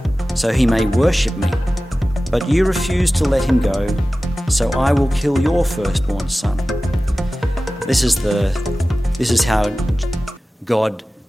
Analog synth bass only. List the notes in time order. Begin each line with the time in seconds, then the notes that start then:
0.30 F1
0.79 F1
0.93 F2
1.18 F1
1.42 F2
1.67 F1
1.92 F1
2.26 F1
2.76 F1
2.90 F2
3.14 F2
3.25 G#1
3.39 F1
3.64 G#1
3.74 F1
3.88 F1
4.23 F1
4.72 F1
4.87 F2
5.11 F1
5.36 F2
5.60 F1
5.85 F1
6.20 F1
6.69 F1
6.83 F2
7.08 C2
7.18 D#1
8.16 F1
8.66 F1
8.80 F2
9.05 F1
9.29 F2
9.54 F1
9.78 F1
10.13 F1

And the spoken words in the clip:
so he may worship me. But you refused to let him go, so I will kill your firstborn son. This is, the, this is how God